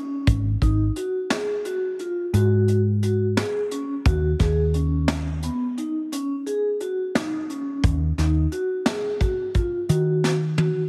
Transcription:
Already playing: vibraphone C#4
0.27 picked electric bass G#1, kick, closed hi-hat
0.62 picked electric bass G#1, vibraphone D#4, kick, closed hi-hat
0.96 vibraphone F#4, closed hi-hat
1.30 vibraphone G#4, snare, closed hi-hat
1.65 vibraphone F#4, closed hi-hat
1.99 vibraphone F4, closed hi-hat
2.33 picked electric bass G#2, vibraphone F#4, closed hi-hat
2.68 closed hi-hat
3.03 vibraphone F#4, closed hi-hat
3.37 vibraphone G#4, snare, closed hi-hat
3.71 vibraphone C#4, closed hi-hat
4.05 picked electric bass D#2, vibraphone F#4, kick, closed hi-hat
4.39 picked electric bass D#2, vibraphone G#4, kick, snare, closed hi-hat
4.74 vibraphone C#4, closed hi-hat
5.08 snare, closed hi-hat
5.43 vibraphone B3, closed hi-hat
5.78 vibraphone D#4, closed hi-hat
6.12 vibraphone C#4, closed hi-hat
6.47 vibraphone G#4, closed hi-hat
6.80 vibraphone F#4, closed hi-hat
7.15 vibraphone D#4, snare, closed hi-hat
7.50 vibraphone C#4, closed hi-hat
7.83 picked electric bass D#2, kick, closed hi-hat
8.18 picked electric bass D#2, vibraphone D#4, snare, closed hi-hat
8.52 vibraphone F#4, closed hi-hat
8.86 vibraphone G#4, snare, closed hi-hat
9.21 vibraphone F#4, kick, closed hi-hat
9.54 vibraphone F4, kick, closed hi-hat
9.89 picked electric bass D#3, vibraphone F#4, closed hi-hat
10.24 snare
10.58 vibraphone F#4, high tom

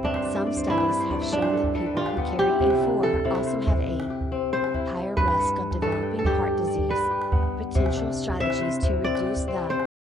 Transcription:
Already playing: kora C4 E4 G4
0.03 kora G2 D4 E5, calabash thump
0.14 kora C5, calabash click
0.25 kora D5
0.36 kora E5
0.47 kora D5
0.57 kora C5, calabash thump
0.67 kora G2 E4 D5, calabash click
0.78 kora E5, calabash click
0.89 kora D5
1.00 kora C5
1.10 kora G2 D5, calabash thump
1.21 kora E5
1.32 kora D4 D5
1.42 kora C5, calabash click
1.53 kora A4, calabash click
1.64 kora G4, calabash thump
1.75 kora G3 A4
1.86 kora B4
1.96 kora F4 G4
2.06 kora F4, calabash click
2.17 kora B3 G4, calabash thump
2.28 kora A4
2.38 kora F4 G4
2.50 kora E4
2.60 kora C3, calabash thump
2.70 calabash click
2.82 kora D4
3.03 kora A4
3.13 calabash thump
3.24 kora C3 E4, calabash click
3.35 calabash click
3.46 kora C5
3.67 kora C3, calabash thump
4.00 calabash click
4.10 kora G4, calabash click
4.21 calabash thump
4.32 kora C4
4.53 kora C4 C5
4.64 calabash click
4.74 kora E4, calabash thump
5.17 kora G2 B4, calabash thump
5.28 calabash click
5.39 kora A4
5.71 calabash thump, calabash click
5.82 kora G2 A4 B4, calabash click
5.92 calabash click
6.03 kora G5
6.19 kora A4
6.24 kora G2 G4, calabash thump
6.46 kora G4
6.67 kora D5
6.78 calabash thump
6.89 kora G3 B4
7.11 kora G4
7.22 calabash click
7.32 kora B3, calabash thump, calabash click
7.43 calabash click
7.75 kora C3, calabash thump
7.86 calabash click
7.97 kora D4
8.29 calabash thump
8.40 kora C3 E4 E5, calabash click
8.50 calabash click
8.62 kora C5
8.82 kora C3, calabash thump
9.04 kora C4 D5
9.15 calabash click
9.26 kora G4, calabash click
9.36 calabash thump
9.48 kora C4
9.69 kora C4 C5
9.80 calabash click

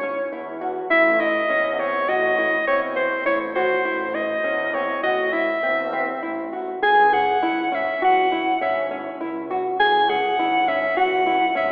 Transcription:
Already playing: double bass G#1, soprano saxophone C#5
0.03 nylon-string guitar C#4
0.32 double bass E2, nylon-string guitar E4
0.61 nylon-string guitar F#4
0.90 double bass A1, nylon-string guitar E4, soprano saxophone E5
1.20 nylon-string guitar E4, soprano saxophone D#5
1.49 double bass E2, nylon-string guitar C#4
1.72 soprano saxophone D#5
1.79 nylon-string guitar C4, soprano saxophone C#5
2.08 double bass A1, nylon-string guitar F#4, soprano saxophone D#5
2.38 nylon-string guitar E4
2.67 double bass E2, nylon-string guitar C4, soprano saxophone C#5
2.96 nylon-string guitar C4, soprano saxophone C5
3.26 double bass A1, nylon-string guitar E4, soprano saxophone C#5
3.55 nylon-string guitar F#4, soprano saxophone C5
3.84 double bass A1, nylon-string guitar E4
4.15 nylon-string guitar E4, soprano saxophone D#5
4.43 double bass E2, nylon-string guitar C#4
4.74 nylon-string guitar C4, soprano saxophone C#5
5.03 double bass A1, nylon-string guitar F#4, soprano saxophone D#5
5.33 nylon-string guitar E4, soprano saxophone E5
5.63 double bass E2, nylon-string guitar C4
5.93 nylon-string guitar C4
6.22 double bass A1, nylon-string guitar E4
6.53 nylon-string guitar F#4
6.82 double bass C#2, nylon-string guitar G#4, soprano saxophone G#5
7.13 nylon-string guitar G#4, soprano saxophone F#5
7.42 double bass G#1, nylon-string guitar E4
7.72 nylon-string guitar C#4, soprano saxophone E5
8.02 double bass C#2, nylon-string guitar F#4, soprano saxophone F#5
8.32 nylon-string guitar E4
8.61 double bass G#1, nylon-string guitar C#4, soprano saxophone E5
8.91 nylon-string guitar C#4
9.21 double bass C#2, nylon-string guitar E4
9.50 nylon-string guitar F#4
9.80 double bass C#2, nylon-string guitar G#4, soprano saxophone G#5
10.09 nylon-string guitar G#4, soprano saxophone F#5
10.38 double bass G#1, nylon-string guitar E4
10.68 nylon-string guitar C#4, soprano saxophone E5
10.97 double bass C#2, nylon-string guitar F#4, soprano saxophone F#5
11.26 nylon-string guitar E4
11.55 double bass G#1, nylon-string guitar C#4, soprano saxophone E5

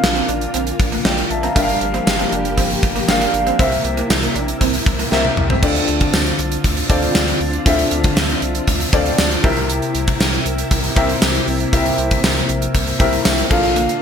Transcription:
Already playing: grand piano A#2 D4 F4 A#4 F5, string machine D3 A#3 F4
0.03 analog synth bass A#1, muted clean electric guitar stroke, snare
0.16 clean electric guitar C4, closed hi-hat
0.29 analog synth bass A1, clean electric guitar D4, closed hi-hat
0.41 closed hi-hat
0.54 analog synth bass A#1, clean electric guitar C4, closed hi-hat
0.67 closed hi-hat
0.80 analog synth bass A#1, muted clean electric guitar stroke, kick, closed hi-hat
0.92 clean electric guitar A#3, closed hi-hat
1.05 analog synth bass A#1, clean electric guitar A#3, grand piano D5 G5, snare
1.18 muted clean electric guitar stroke, closed hi-hat
1.30 analog synth bass A#1, grand piano E5 A5, closed hi-hat
1.43 clean electric guitar C4, grand piano F5 A#5, closed hi-hat
1.55 analog synth bass G1, grand piano G2 D4 G4 A#4 E5, string machine F3 G4, clean electric guitar G3, kick, closed hi-hat
1.62 grand piano F5
1.69 closed hi-hat
1.81 analog synth bass G1, muted clean electric guitar stroke, closed hi-hat
1.94 clean electric guitar C4, closed hi-hat
2.07 analog synth bass G1, muted clean electric guitar stroke, snare, tambourine
2.19 clean electric guitar C4, closed hi-hat
2.32 analog synth bass F1, clean electric guitar D4, closed hi-hat
2.45 closed hi-hat
2.57 analog synth bass G1, clean electric guitar C4, kick, closed hi-hat
2.70 closed hi-hat
2.83 analog synth bass G1, muted clean electric guitar stroke, kick, closed hi-hat
2.96 clean electric guitar A#3, closed hi-hat
3.08 analog synth bass G1, clean electric guitar A#3, grand piano D4 G4 A#4 F5, snare, tambourine
3.21 muted clean electric guitar stroke, closed hi-hat
3.34 analog synth bass G1, closed hi-hat
3.47 clean electric guitar C4, closed hi-hat
3.59 analog synth bass C2, string machine C3 E4, grand piano C3 C4 G4 A#4 E5, clean electric guitar C4, kick, closed hi-hat
3.72 closed hi-hat
3.84 analog synth bass C2, muted clean electric guitar stroke, closed hi-hat
3.97 clean electric guitar A#3, closed hi-hat
4.10 analog synth bass C2, muted clean electric guitar stroke, snare, tambourine
4.23 clean electric guitar A#3, closed hi-hat
4.35 analog synth bass A#1, clean electric guitar D4, closed hi-hat
4.48 closed hi-hat
4.61 analog synth bass C2, clean electric guitar C4, kick, closed hi-hat
4.74 closed hi-hat
4.86 analog synth bass C2, muted clean electric guitar stroke, kick, closed hi-hat
4.99 clean electric guitar A#3, closed hi-hat
5.11 analog synth bass C2, clean electric guitar A#3, grand piano C4 G4 A#4 E5, snare
5.25 muted clean electric guitar stroke, high tom
5.37 analog synth bass C2, mid tom
5.50 clean electric guitar C4, floor tom
5.62 analog synth bass D2, string machine D3 C4 F4, grand piano D3 C4 D4 F4 A4 D5, kick, crash
5.76 closed hi-hat
5.88 analog synth bass D2, closed hi-hat
6.00 kick, closed hi-hat
6.13 analog synth bass D2, snare, tambourine
6.26 closed hi-hat
6.39 analog synth bass C2, closed hi-hat
6.52 closed hi-hat
6.64 analog synth bass D2, kick, closed hi-hat
6.77 closed hi-hat
6.89 analog synth bass D2, grand piano C4 D4 F4 A4 D5, kick, closed hi-hat
7.02 closed hi-hat
7.15 analog synth bass D2, snare, tambourine
7.28 closed hi-hat
7.41 analog synth bass D2, open hi-hat
7.53 closed hi-hat
7.65 analog synth bass D2, grand piano D3 C4 D4 F4 A4 E5, kick, closed hi-hat
7.79 closed hi-hat
7.91 analog synth bass D2, closed hi-hat
8.04 kick, closed hi-hat
8.17 analog synth bass D2, snare, tambourine
8.29 closed hi-hat
8.42 analog synth bass C2, closed hi-hat
8.55 closed hi-hat
8.67 analog synth bass D2, kick, closed hi-hat
8.80 closed hi-hat
8.92 analog synth bass D2, grand piano C4 D4 F4 A4 D5, kick, closed hi-hat
9.06 closed hi-hat
9.18 analog synth bass D2, snare, tambourine
9.31 closed hi-hat
9.43 analog synth bass C2, grand piano C3 C4 E4 G4 A#4 E5, string machine C3 A#3 E4, kick, open hi-hat
9.57 closed hi-hat
9.70 closed hi-hat
9.82 closed hi-hat
9.95 analog synth bass C2, closed hi-hat
10.07 kick, closed hi-hat
10.20 analog synth bass C2, snare, tambourine
10.33 closed hi-hat
10.46 analog synth bass C2, closed hi-hat
10.58 closed hi-hat
10.71 analog synth bass C2, kick, closed hi-hat
10.84 closed hi-hat
10.96 analog synth bass C2, grand piano C4 E4 G4 A#4 E5, kick, closed hi-hat
11.09 closed hi-hat
11.22 analog synth bass C2, snare, tambourine
11.35 closed hi-hat
11.47 analog synth bass C2, grand piano C3, open hi-hat
11.60 closed hi-hat
11.72 analog synth bass C2, grand piano C4 E4 G4 A#4 E5, kick, closed hi-hat
11.86 closed hi-hat
11.98 analog synth bass C2, closed hi-hat
12.11 kick, closed hi-hat
12.24 analog synth bass C2, snare, tambourine
12.36 closed hi-hat
12.49 analog synth bass A#1, closed hi-hat
12.62 closed hi-hat
12.74 analog synth bass C2, kick, closed hi-hat
12.87 closed hi-hat
12.99 analog synth bass C2, grand piano C4 E4 G4 A#4 E5, kick, closed hi-hat
13.13 closed hi-hat
13.25 analog synth bass C2, snare, tambourine
13.38 closed hi-hat
13.50 analog synth bass A#1, grand piano A#2 D4 F4 A4 A#4 F5, string machine D3 A5, kick, crash
13.63 closed hi-hat
13.76 clean electric guitar A#3, closed hi-hat
13.89 closed hi-hat

